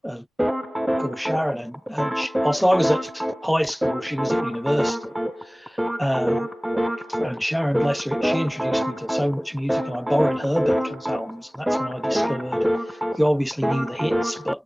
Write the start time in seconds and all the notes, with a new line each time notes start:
0.39 C4 E4 A4
0.51 muted clean electric guitar stroke
0.63 muted clean electric guitar stroke
0.75 C4 E4 A4
0.87 C4 E4 A4
1.00 muted clean electric guitar stroke
1.13 muted clean electric guitar stroke
1.25 C4 E4 A4
1.37 muted clean electric guitar stroke
1.49 muted clean electric guitar stroke
1.74 muted clean electric guitar stroke
1.86 muted clean electric guitar stroke
1.98 C4 E4 A4
2.11 C4 E4 A4
2.23 muted clean electric guitar stroke
2.35 C4 E4 A4
2.48 muted clean electric guitar stroke
2.60 muted clean electric guitar stroke
2.72 C4 E4 A4
2.83 C4 E4 A4
2.96 muted clean electric guitar stroke
3.08 muted clean electric guitar stroke
3.21 C4 E4 A4
3.32 muted clean electric guitar stroke
3.45 muted clean electric guitar stroke
3.69 muted clean electric guitar stroke
3.81 C4 E4 A4
3.94 muted clean electric guitar stroke
4.06 muted clean electric guitar stroke
4.18 C4 E4 A4
4.30 A#3 F4 A4
4.42 muted clean electric guitar stroke
4.54 muted clean electric guitar stroke
4.66 A#3 F4 A4
4.78 A#3 F4 A4
4.91 muted clean electric guitar stroke
5.03 muted clean electric guitar stroke
5.15 A#3 F4 A4
5.28 muted clean electric guitar stroke
5.41 muted clean electric guitar stroke
5.66 muted clean electric guitar stroke
5.78 A#3 F4 A4
5.90 muted clean electric guitar stroke
6.02 muted clean electric guitar stroke
6.14 A#3 F4 A4
6.27 A#3 F4 A4
6.40 muted clean electric guitar stroke
6.52 muted clean electric guitar stroke
6.64 A#3 F4 A4
6.77 A#3 F4 A4
6.89 muted clean electric guitar stroke
7.01 muted clean electric guitar stroke
7.13 A#3 F4 A4
7.26 muted clean electric guitar stroke
7.37 muted clean electric guitar stroke
7.62 muted clean electric guitar stroke
7.74 A#3 F4 A4
7.87 muted clean electric guitar stroke
7.99 muted clean electric guitar stroke
8.11 A#3 F4 A4
8.23 C4 E4 A4
8.36 muted clean electric guitar stroke
8.47 muted clean electric guitar stroke
8.60 C4 E4 A4
8.72 C4 E4 A4
8.84 muted clean electric guitar stroke
8.97 muted clean electric guitar stroke
9.09 C4 E4 A4
9.21 muted clean electric guitar stroke
9.33 muted clean electric guitar stroke
9.57 muted clean electric guitar stroke
9.69 C4 E4 A4
9.82 muted clean electric guitar stroke
9.95 muted clean electric guitar stroke
10.07 C4 E4 A4
10.19 C4 E4 A4
10.31 muted clean electric guitar stroke
10.43 muted clean electric guitar stroke
10.56 C4 E4 A4
10.68 C4 E4 A4
10.80 muted clean electric guitar stroke
10.94 muted clean electric guitar stroke
11.05 C4 E4 A4
11.18 muted clean electric guitar stroke
11.29 muted clean electric guitar stroke
11.54 muted clean electric guitar stroke
11.66 C4 E4 A4
11.79 muted clean electric guitar stroke
11.91 muted clean electric guitar stroke
12.03 C4 E4 A4
12.15 A#3 F4 A4
12.28 muted clean electric guitar stroke
12.40 muted clean electric guitar stroke
12.52 A#3 F4 A4
12.64 A#3 F4 A4
12.77 muted clean electric guitar stroke
12.89 muted clean electric guitar stroke
13.01 A#3 F4 A4
13.14 muted clean electric guitar stroke
13.26 muted clean electric guitar stroke
13.51 muted clean electric guitar stroke
13.62 A#3 F4 A4
13.75 muted clean electric guitar stroke
13.87 muted clean electric guitar stroke
13.99 A#3 F4 A4
14.11 A#3 F4 A4
14.24 muted clean electric guitar stroke
14.36 muted clean electric guitar stroke
14.48 A#3 F4 A4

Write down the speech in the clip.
uh, called Sharon, and, and she, whilst I was at high school, she was at university. Um, and Sharon, bless her, she introduced me to so much music, and I borrowed her Beatles albums. And that's when I discovered you obviously knew the hits, but